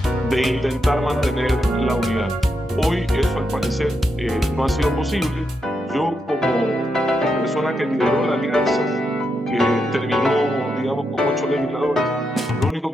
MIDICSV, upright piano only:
0, 0, Header, 1, 2, 480
1, 0, Start_track
1, 0, Key_signature, 6, "major"
1, 0, Tempo, 397351
1, 51, Time_signature, 4, 2, 24, 8
1, 7755, Key_signature, 1, "major"
1, 15346, End_track
2, 0, Start_track
2, 0, Title_t, "Upright piano"
2, 0, Program_c, 0, 0
2, 53, Note_on_c, 0, 59, 82
2, 55, Note_on_c, 0, 47, 70
2, 56, Note_on_c, 0, 63, 73
2, 58, Note_on_c, 0, 66, 72
2, 58, Note_on_c, 0, 70, 90
2, 532, Note_on_c, 0, 75, 55
2, 534, Note_off_c, 0, 70, 0
2, 800, Note_off_c, 0, 47, 0
2, 831, Note_off_c, 0, 75, 0
2, 843, Note_on_c, 0, 71, 59
2, 844, Note_off_c, 0, 59, 0
2, 845, Note_off_c, 0, 63, 0
2, 846, Note_off_c, 0, 66, 0
2, 1007, Note_on_c, 0, 59, 79
2, 1011, Note_on_c, 0, 62, 68
2, 1013, Note_on_c, 0, 68, 84
2, 1016, Note_on_c, 0, 47, 65
2, 1016, Note_on_c, 0, 66, 67
2, 1261, Note_off_c, 0, 59, 0
2, 1264, Note_off_c, 0, 62, 0
2, 1264, Note_off_c, 0, 68, 0
2, 1266, Note_off_c, 0, 66, 0
2, 1301, Note_off_c, 0, 71, 0
2, 1325, Note_on_c, 0, 59, 68
2, 1328, Note_on_c, 0, 61, 48
2, 1333, Note_on_c, 0, 66, 62
2, 1333, Note_on_c, 0, 70, 73
2, 1367, Note_off_c, 0, 61, 0
2, 1389, Note_on_c, 0, 62, 61
2, 1648, Note_off_c, 0, 59, 0
2, 1652, Note_off_c, 0, 66, 0
2, 1652, Note_off_c, 0, 70, 0
2, 1680, Note_off_c, 0, 62, 0
2, 1762, Note_off_c, 0, 47, 0
2, 1803, Note_on_c, 0, 59, 62
2, 1803, Note_on_c, 0, 62, 56
2, 1808, Note_on_c, 0, 66, 57
2, 1811, Note_on_c, 0, 68, 69
2, 1929, Note_off_c, 0, 59, 0
2, 1930, Note_off_c, 0, 62, 0
2, 1932, Note_off_c, 0, 66, 0
2, 1933, Note_off_c, 0, 68, 0
2, 1970, Note_on_c, 0, 58, 64
2, 1976, Note_on_c, 0, 46, 60
2, 1977, Note_on_c, 0, 65, 63
2, 1980, Note_on_c, 0, 66, 64
2, 1980, Note_on_c, 0, 68, 74
2, 2725, Note_off_c, 0, 46, 0
2, 2767, Note_off_c, 0, 58, 0
2, 2770, Note_off_c, 0, 65, 0
2, 2772, Note_off_c, 0, 66, 0
2, 2772, Note_off_c, 0, 68, 0
2, 3255, Note_on_c, 0, 58, 58
2, 3255, Note_on_c, 0, 65, 51
2, 3259, Note_on_c, 0, 66, 50
2, 3261, Note_on_c, 0, 70, 62
2, 3577, Note_off_c, 0, 58, 0
2, 3577, Note_off_c, 0, 65, 0
2, 3579, Note_off_c, 0, 66, 0
2, 3580, Note_off_c, 0, 70, 0
2, 3738, Note_on_c, 0, 58, 76
2, 3741, Note_on_c, 0, 66, 67
2, 3743, Note_on_c, 0, 65, 70
2, 3745, Note_on_c, 0, 70, 85
2, 3861, Note_off_c, 0, 58, 0
2, 3863, Note_off_c, 0, 65, 0
2, 3863, Note_off_c, 0, 66, 0
2, 3865, Note_off_c, 0, 70, 0
2, 3903, Note_on_c, 0, 60, 80
2, 3904, Note_on_c, 0, 65, 74
2, 3906, Note_on_c, 0, 44, 68
2, 3909, Note_on_c, 0, 66, 77
2, 3913, Note_on_c, 0, 70, 90
2, 4654, Note_off_c, 0, 44, 0
2, 4698, Note_off_c, 0, 60, 0
2, 4698, Note_off_c, 0, 65, 0
2, 4701, Note_off_c, 0, 66, 0
2, 4703, Note_off_c, 0, 70, 0
2, 5171, Note_on_c, 0, 60, 69
2, 5173, Note_on_c, 0, 65, 62
2, 5175, Note_on_c, 0, 66, 64
2, 5180, Note_on_c, 0, 68, 75
2, 5499, Note_off_c, 0, 60, 0
2, 5500, Note_off_c, 0, 65, 0
2, 5501, Note_off_c, 0, 66, 0
2, 5504, Note_off_c, 0, 68, 0
2, 5658, Note_on_c, 0, 60, 71
2, 5661, Note_on_c, 0, 66, 70
2, 5662, Note_on_c, 0, 70, 80
2, 5663, Note_on_c, 0, 65, 65
2, 5785, Note_off_c, 0, 60, 0
2, 5787, Note_off_c, 0, 66, 0
2, 5787, Note_off_c, 0, 70, 0
2, 5788, Note_off_c, 0, 65, 0
2, 5816, Note_on_c, 0, 61, 84
2, 5819, Note_on_c, 0, 49, 73
2, 5824, Note_on_c, 0, 63, 72
2, 5824, Note_on_c, 0, 71, 95
2, 5826, Note_on_c, 0, 64, 63
2, 5880, Note_on_c, 0, 65, 72
2, 5904, Note_off_c, 0, 64, 0
2, 6574, Note_off_c, 0, 49, 0
2, 6618, Note_off_c, 0, 61, 0
2, 6621, Note_off_c, 0, 63, 0
2, 6622, Note_off_c, 0, 71, 0
2, 6650, Note_off_c, 0, 65, 0
2, 6795, Note_on_c, 0, 62, 72
2, 6796, Note_on_c, 0, 65, 72
2, 6798, Note_on_c, 0, 43, 61
2, 6798, Note_on_c, 0, 67, 66
2, 6801, Note_on_c, 0, 71, 86
2, 7047, Note_off_c, 0, 62, 0
2, 7047, Note_off_c, 0, 65, 0
2, 7048, Note_off_c, 0, 67, 0
2, 7050, Note_off_c, 0, 71, 0
2, 7114, Note_on_c, 0, 62, 65
2, 7118, Note_on_c, 0, 65, 58
2, 7122, Note_on_c, 0, 67, 59
2, 7122, Note_on_c, 0, 71, 72
2, 7433, Note_off_c, 0, 62, 0
2, 7435, Note_off_c, 0, 65, 0
2, 7437, Note_off_c, 0, 67, 0
2, 7437, Note_off_c, 0, 71, 0
2, 7544, Note_off_c, 0, 43, 0
2, 7588, Note_on_c, 0, 62, 72
2, 7592, Note_on_c, 0, 65, 63
2, 7596, Note_on_c, 0, 67, 63
2, 7597, Note_on_c, 0, 74, 81
2, 7712, Note_off_c, 0, 62, 0
2, 7715, Note_off_c, 0, 65, 0
2, 7716, Note_off_c, 0, 67, 0
2, 7717, Note_off_c, 0, 74, 0
2, 7754, Note_on_c, 0, 64, 95
2, 7759, Note_on_c, 0, 67, 83
2, 7764, Note_on_c, 0, 48, 82
2, 7764, Note_on_c, 0, 72, 82
2, 7765, Note_on_c, 0, 71, 85
2, 7765, Note_on_c, 0, 76, 99
2, 8213, Note_off_c, 0, 64, 0
2, 8215, Note_off_c, 0, 67, 0
2, 8218, Note_off_c, 0, 71, 0
2, 8218, Note_off_c, 0, 72, 0
2, 8218, Note_off_c, 0, 76, 0
2, 8389, Note_on_c, 0, 64, 88
2, 8392, Note_on_c, 0, 71, 80
2, 8397, Note_on_c, 0, 72, 78
2, 8398, Note_on_c, 0, 67, 80
2, 8399, Note_on_c, 0, 76, 97
2, 8506, Note_off_c, 0, 48, 0
2, 8508, Note_off_c, 0, 64, 0
2, 8510, Note_off_c, 0, 71, 0
2, 8512, Note_off_c, 0, 72, 0
2, 8513, Note_off_c, 0, 67, 0
2, 8513, Note_off_c, 0, 76, 0
2, 8548, Note_on_c, 0, 64, 87
2, 8552, Note_on_c, 0, 67, 88
2, 8553, Note_on_c, 0, 71, 84
2, 8556, Note_on_c, 0, 72, 83
2, 8557, Note_on_c, 0, 76, 97
2, 8698, Note_off_c, 0, 67, 0
2, 8700, Note_off_c, 0, 72, 0
2, 8712, Note_on_c, 0, 63, 96
2, 8714, Note_off_c, 0, 64, 0
2, 8716, Note_off_c, 0, 71, 0
2, 8716, Note_on_c, 0, 48, 77
2, 8716, Note_on_c, 0, 67, 86
2, 8718, Note_off_c, 0, 76, 0
2, 8718, Note_on_c, 0, 72, 87
2, 8719, Note_on_c, 0, 69, 85
2, 8724, Note_on_c, 0, 74, 80
2, 8776, Note_on_c, 0, 75, 101
2, 8795, Note_off_c, 0, 74, 0
2, 9460, Note_off_c, 0, 48, 0
2, 9539, Note_off_c, 0, 63, 0
2, 9541, Note_off_c, 0, 67, 0
2, 9542, Note_off_c, 0, 72, 0
2, 9543, Note_off_c, 0, 69, 0
2, 9571, Note_off_c, 0, 75, 0
2, 9667, Note_on_c, 0, 66, 92
2, 9669, Note_on_c, 0, 67, 88
2, 9672, Note_on_c, 0, 69, 83
2, 9672, Note_on_c, 0, 71, 89
2, 9673, Note_on_c, 0, 47, 83
2, 9673, Note_on_c, 0, 72, 80
2, 9737, Note_on_c, 0, 74, 102
2, 9748, Note_off_c, 0, 72, 0
2, 10126, Note_off_c, 0, 66, 0
2, 10128, Note_off_c, 0, 67, 0
2, 10129, Note_off_c, 0, 69, 0
2, 10129, Note_off_c, 0, 71, 0
2, 10162, Note_off_c, 0, 74, 0
2, 10313, Note_on_c, 0, 66, 87
2, 10313, Note_on_c, 0, 67, 78
2, 10315, Note_on_c, 0, 69, 87
2, 10315, Note_on_c, 0, 71, 79
2, 10317, Note_on_c, 0, 74, 104
2, 10417, Note_off_c, 0, 47, 0
2, 10427, Note_off_c, 0, 66, 0
2, 10427, Note_off_c, 0, 67, 0
2, 10429, Note_off_c, 0, 69, 0
2, 10429, Note_off_c, 0, 71, 0
2, 10430, Note_off_c, 0, 74, 0
2, 10463, Note_on_c, 0, 66, 96
2, 10467, Note_on_c, 0, 67, 85
2, 10467, Note_on_c, 0, 69, 86
2, 10467, Note_on_c, 0, 71, 84
2, 10473, Note_on_c, 0, 76, 103
2, 11105, Note_off_c, 0, 66, 0
2, 11107, Note_off_c, 0, 67, 0
2, 11107, Note_off_c, 0, 69, 0
2, 11107, Note_off_c, 0, 71, 0
2, 11110, Note_off_c, 0, 76, 0
2, 11113, Note_on_c, 0, 83, 70
2, 11408, Note_off_c, 0, 83, 0
2, 11431, Note_on_c, 0, 79, 72
2, 11587, Note_on_c, 0, 66, 96
2, 11593, Note_on_c, 0, 67, 85
2, 11595, Note_on_c, 0, 69, 90
2, 11596, Note_on_c, 0, 45, 78
2, 11598, Note_on_c, 0, 71, 89
2, 11598, Note_on_c, 0, 73, 109
2, 11881, Note_off_c, 0, 79, 0
2, 12043, Note_off_c, 0, 66, 0
2, 12046, Note_off_c, 0, 67, 0
2, 12047, Note_off_c, 0, 69, 0
2, 12048, Note_off_c, 0, 71, 0
2, 12048, Note_off_c, 0, 73, 0
2, 12220, Note_on_c, 0, 66, 92
2, 12224, Note_on_c, 0, 67, 81
2, 12225, Note_on_c, 0, 69, 87
2, 12226, Note_on_c, 0, 73, 98
2, 12227, Note_on_c, 0, 71, 84
2, 12335, Note_off_c, 0, 45, 0
2, 12337, Note_off_c, 0, 66, 0
2, 12340, Note_off_c, 0, 67, 0
2, 12340, Note_off_c, 0, 69, 0
2, 12340, Note_off_c, 0, 73, 0
2, 12341, Note_off_c, 0, 71, 0
2, 12379, Note_on_c, 0, 66, 91
2, 12381, Note_on_c, 0, 67, 83
2, 12384, Note_on_c, 0, 69, 89
2, 12386, Note_on_c, 0, 76, 99
2, 12387, Note_on_c, 0, 71, 90
2, 13019, Note_off_c, 0, 66, 0
2, 13020, Note_off_c, 0, 67, 0
2, 13022, Note_off_c, 0, 69, 0
2, 13023, Note_off_c, 0, 71, 0
2, 13023, Note_off_c, 0, 76, 0
2, 13500, Note_on_c, 0, 64, 90
2, 13501, Note_on_c, 0, 66, 86
2, 13504, Note_on_c, 0, 50, 83
2, 13505, Note_on_c, 0, 69, 86
2, 13507, Note_on_c, 0, 72, 86
2, 13510, Note_on_c, 0, 74, 107
2, 13956, Note_off_c, 0, 64, 0
2, 13956, Note_off_c, 0, 66, 0
2, 13958, Note_off_c, 0, 69, 0
2, 13960, Note_off_c, 0, 72, 0
2, 13961, Note_off_c, 0, 74, 0
2, 13983, Note_on_c, 0, 76, 67
2, 14245, Note_off_c, 0, 50, 0
2, 14278, Note_off_c, 0, 76, 0
2, 14290, Note_on_c, 0, 72, 69
2, 14446, Note_on_c, 0, 63, 93
2, 14447, Note_on_c, 0, 66, 82
2, 14448, Note_on_c, 0, 69, 83
2, 14450, Note_on_c, 0, 47, 75
2, 14451, Note_on_c, 0, 75, 106
2, 14453, Note_on_c, 0, 71, 85
2, 14744, Note_off_c, 0, 72, 0
2, 15196, Note_off_c, 0, 47, 0
2, 15275, Note_off_c, 0, 63, 0
2, 15276, Note_off_c, 0, 66, 0
2, 15276, Note_off_c, 0, 69, 0
2, 15278, Note_off_c, 0, 75, 0
2, 15279, Note_off_c, 0, 71, 0
2, 15346, End_track
0, 0, End_of_file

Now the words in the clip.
de intentar mantener la unidad. Hoy eso al parecer eh, no ha sido posible. Yo como persona que lideró la alianza, que terminó, digamos, con ocho legisladores, lo único